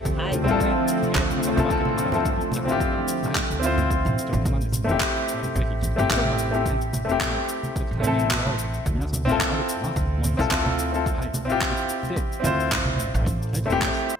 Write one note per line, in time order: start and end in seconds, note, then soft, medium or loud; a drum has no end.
0.05 0.48 D2 loud
0.05 4.42 D3 medium
0.05 4.42 F3 medium
0.05 4.42 A3 medium
0.05 4.42 C4 medium
0.05 kick medium
0.05 shaker soft
0.32 high conga medium
0.32 shaker medium
0.44 0.56 A1 medium
0.44 1.52 C4 medium
0.44 1.54 E4 medium
0.48 1.55 F4 medium
0.48 1.56 A4 loud
0.48 shaker soft
0.60 kick loud
0.60 shaker soft
0.88 shaker medium
1.03 high conga medium
1.03 shaker soft
1.15 1.51 D2 loud
1.15 kick loud
1.15 clap medium
1.15 shaker soft
1.31 shaker soft
1.43 shaker medium
1.56 1.66 C2 medium
1.56 1.66 C4 medium
1.56 1.67 E4 medium
1.56 1.68 F4 medium
1.56 1.68 A4 loud
1.56 low conga medium
1.56 shaker soft
1.68 2.68 D2 medium
1.68 2.08 C4 medium
1.68 2.09 E4 medium
1.68 2.09 F4 medium
1.68 2.10 A4 loud
1.68 kick loud
1.68 shaker soft
1.85 high conga medium
1.98 shaker medium
2.12 2.26 C4 medium
2.12 2.26 E4 medium
2.12 2.27 F4 medium
2.12 2.27 A4 medium
2.12 low conga medium
2.12 shaker soft
2.25 kick loud
2.25 shaker soft
2.41 shaker soft
2.52 high conga medium
2.52 shaker medium
2.65 2.77 A1 medium
2.65 3.58 C4 medium
2.65 3.60 E4 medium
2.65 shaker soft
2.69 3.61 F4 medium
2.69 3.62 G4 medium
2.80 kick loud
2.80 shaker soft
3.08 shaker medium
3.23 high conga medium
3.23 shaker soft
3.35 kick loud
3.35 clap medium
3.35 shaker soft
3.50 4.05 D2 medium
3.50 shaker soft
3.59 4.42 C4 medium
3.59 4.43 E4 medium
3.59 shaker medium
3.64 4.45 F4 medium
3.64 4.46 C5 loud
3.78 low conga medium
3.78 shaker soft
3.90 kick medium
3.90 shaker soft
4.05 4.14 A1 loud
4.05 high conga medium
4.05 shaker soft
4.18 shaker medium
4.33 4.42 A1 medium
4.33 low conga medium
4.33 shaker soft
4.45 4.88 A1 loud
4.45 kick loud
4.45 shaker soft
4.61 shaker soft
4.72 high conga medium
4.72 shaker medium
4.84 4.97 E1 medium
4.84 5.93 A3 medium
4.84 5.94 C4 medium
4.89 5.95 E4 medium
4.89 5.96 G4 loud
4.89 shaker soft
5.00 kick loud
5.00 clap loud
5.00 shaker soft
5.28 shaker medium
5.43 high conga medium
5.43 shaker soft
5.56 5.91 A1 medium
5.56 kick loud
5.56 shaker soft
5.83 low conga medium
5.83 shaker medium
5.96 6.07 G1 medium
5.96 6.07 A3 medium
5.96 6.07 C4 medium
5.96 6.08 E4 medium
5.96 6.08 G4 loud
5.96 shaker soft
6.09 7.08 A1 medium
6.09 6.49 A3 medium
6.09 6.49 C4 medium
6.09 6.50 E4 medium
6.09 6.51 G4 loud
6.09 kick loud
6.09 clap loud
6.09 shaker soft
6.25 high conga medium
6.38 shaker medium
6.51 6.66 A3 medium
6.51 6.66 C4 medium
6.51 6.67 E4 medium
6.51 6.67 G4 medium
6.51 shaker soft
6.66 kick loud
6.66 shaker soft
6.81 shaker soft
6.93 high conga medium
6.93 shaker medium
7.05 7.17 E1 medium
7.05 7.98 A3 medium
7.05 8.00 C4 medium
7.09 8.01 E4 medium
7.09 8.02 G4 medium
7.09 shaker soft
7.21 kick loud
7.21 clap loud
7.21 shaker soft
7.49 shaker medium
7.63 high conga medium
7.63 shaker soft
7.76 kick loud
7.76 shaker soft
7.91 8.80 A1 medium
8.00 8.83 A3 medium
8.00 8.84 C4 medium
8.00 low conga medium
8.00 shaker medium
8.05 8.85 E4 medium
8.05 8.86 A4 loud
8.19 shaker soft
8.31 kick loud
8.31 clap loud
8.31 shaker soft
8.47 high conga medium
8.59 shaker medium
8.74 shaker soft
8.86 9.28 D2 loud
8.86 kick loud
8.86 shaker soft
9.01 shaker soft
9.13 high conga medium
9.13 shaker medium
9.25 9.37 A1 medium
9.25 10.33 C4 loud
9.25 10.34 E4 medium
9.25 shaker soft
9.29 10.36 F4 medium
9.29 10.37 A4 loud
9.41 kick loud
9.41 clap loud
9.41 shaker soft
9.69 shaker medium
9.84 high conga medium
9.84 shaker soft
9.96 10.32 D2 loud
9.96 kick loud
9.96 shaker medium
10.24 low conga medium
10.24 shaker medium
10.37 10.48 C2 loud
10.37 10.47 C4 loud
10.37 10.48 E4 medium
10.37 10.48 F4 medium
10.37 10.49 A4 loud
10.37 shaker soft
10.49 11.48 D2 medium
10.49 10.89 C4 medium
10.49 10.90 E4 medium
10.49 10.90 F4 medium
10.49 10.91 A4 loud
10.49 kick loud
10.49 clap loud
10.49 shaker soft
10.66 high conga loud
10.79 shaker medium
10.92 11.06 C4 medium
10.92 11.07 E4 medium
10.92 11.07 F4 medium
10.92 11.08 A4 medium
10.92 shaker soft
11.06 kick loud
11.06 shaker soft
11.22 shaker soft
11.34 high conga medium
11.34 shaker medium
11.45 11.57 A1 medium
11.45 12.38 C4 medium
11.45 12.40 E4 medium
11.49 12.41 F4 medium
11.49 12.42 G4 loud
11.49 shaker soft
11.61 kick loud
11.61 clap loud
11.61 shaker soft
11.77 shaker soft
11.89 shaker medium
12.03 high conga medium
12.03 shaker soft
12.16 kick loud
12.16 shaker soft
12.32 shaker soft
12.40 12.99 D2 loud
12.40 13.23 C4 medium
12.40 13.24 E4 medium
12.44 13.25 F4 medium
12.44 13.26 C5 loud
12.44 low conga medium
12.44 shaker medium
12.60 shaker soft
12.71 kick loud
12.71 clap loud
12.71 shaker soft
12.85 high conga loud
12.99 13.10 A1 medium
12.99 shaker medium
13.14 13.23 A1 loud
13.14 shaker soft
13.26 13.69 A1 medium
13.26 kick loud
13.26 shaker soft
13.42 shaker soft
13.53 high conga medium
13.53 shaker medium
13.66 13.78 E1 medium
13.66 14.15 A3 medium
13.66 14.15 C4 medium
13.70 14.15 E4 medium
13.70 14.15 G4 loud
13.70 shaker soft
13.81 kick loud
13.81 clap medium
13.81 shaker soft
14.10 shaker medium